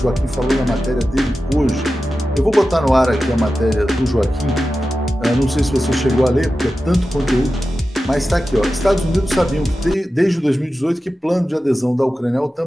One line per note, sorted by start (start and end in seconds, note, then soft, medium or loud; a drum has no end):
0.00 0.49 E1 loud
0.00 1.48 G3 medium
0.00 1.48 E4 medium
0.00 6.90 D5 medium
0.16 kick loud
0.16 closed hi-hat medium
0.33 closed hi-hat medium
0.42 snare soft
0.50 0.66 E1 loud
0.50 snare loud
0.50 closed hi-hat medium
0.67 1.51 E1 loud
0.67 snare soft
0.67 open hi-hat medium
0.76 snare soft
0.84 closed hi-hat medium
1.01 kick loud
1.01 closed hi-hat medium
1.18 snare loud
1.18 closed hi-hat medium
1.26 kick medium
1.26 snare soft
1.35 open hi-hat medium
1.52 2.01 D2 medium
1.52 6.90 A3 medium
1.52 6.90 F#4 medium
1.52 kick loud
1.52 closed hi-hat medium
1.69 closed hi-hat medium
1.77 snare soft
1.86 snare loud
1.86 closed hi-hat medium
2.03 2.35 D2 loud
2.03 open hi-hat medium
2.11 snare soft
2.20 closed hi-hat medium
2.37 kick loud
2.37 closed hi-hat medium
2.54 snare loud
2.54 closed hi-hat medium
2.62 kick medium
2.62 snare soft
2.71 3.20 D2 loud
2.71 open hi-hat medium
2.87 kick loud
2.87 closed hi-hat medium
3.04 closed hi-hat medium
3.13 snare soft
3.21 3.80 D2 loud
3.21 snare loud
3.21 closed hi-hat medium
3.38 snare soft
3.38 open hi-hat medium
3.47 snare soft
3.55 closed hi-hat medium
3.72 kick loud
3.72 closed hi-hat medium
3.80 4.05 C#2 loud
3.89 snare loud
3.89 closed hi-hat medium
3.98 kick medium
3.98 snare soft
4.06 4.22 D2 loud
4.06 open hi-hat medium
4.23 4.73 D2 medium
4.23 kick loud
4.23 closed hi-hat medium
4.40 closed hi-hat medium
4.49 snare soft
4.57 snare loud
4.57 closed hi-hat medium
4.74 5.07 D2 loud
4.74 open hi-hat medium
4.83 snare soft
4.91 closed hi-hat medium
5.08 kick loud
5.08 closed hi-hat medium
5.25 snare loud
5.25 closed hi-hat medium
5.33 kick medium
5.33 snare soft
5.42 5.91 D2 loud
5.42 open hi-hat medium
5.59 kick loud
5.59 closed hi-hat medium
5.76 closed hi-hat loud
5.84 snare soft
5.93 6.42 D2 loud
5.93 snare loud
5.93 closed hi-hat medium
6.10 snare soft
6.10 open hi-hat medium
6.18 snare soft
6.27 closed hi-hat medium
6.43 6.93 D2 loud
6.43 kick loud
6.43 closed hi-hat medium
6.60 snare loud
6.60 closed hi-hat medium
6.69 kick medium
6.69 snare soft
6.77 open hi-hat medium
6.94 7.44 E1 medium
6.94 9.94 G3 medium
6.94 9.94 E4 medium
6.94 9.63 D5 medium
6.94 kick loud
6.94 closed hi-hat medium
6.94 ride medium
7.11 closed hi-hat loud
7.20 snare soft
7.28 snare loud
7.28 closed hi-hat medium
7.28 ride medium
7.45 7.78 E1 loud
7.45 open hi-hat medium
7.54 snare soft
7.62 closed hi-hat medium
7.62 ride medium
7.79 kick loud
7.79 closed hi-hat medium
7.96 snare loud
7.96 closed hi-hat medium
7.96 ride medium
8.04 kick medium
8.04 snare medium
8.13 8.62 E1 loud
8.13 open hi-hat medium
8.30 kick loud
8.30 closed hi-hat medium
8.30 ride medium
8.47 closed hi-hat loud
8.55 snare soft
8.64 9.47 E1 loud
8.64 snare loud
8.64 closed hi-hat medium
8.64 ride medium
8.81 snare soft
8.81 open hi-hat medium
8.89 snare soft
8.98 closed hi-hat medium
8.98 ride medium
9.15 kick loud
9.15 closed hi-hat medium
9.32 snare loud
9.32 closed hi-hat medium
9.32 ride medium
9.40 kick medium
9.40 snare medium
9.48 9.64 E1 loud
9.48 open hi-hat medium
9.65 9.94 E1 medium
9.65 kick loud
9.65 closed hi-hat medium
9.65 ride medium
9.82 closed hi-hat medium
9.91 snare soft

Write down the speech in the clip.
Joaquim falou na matéria dele hoje? Eu vou botar no ar aqui a matéria do Joaquim. Uh, não sei se você chegou a ler, porque é tanto conteúdo. Mas está aqui, ó. Estados Unidos sabiam que de, desde 2018 que plano de adesão da Ucrânia à OTAN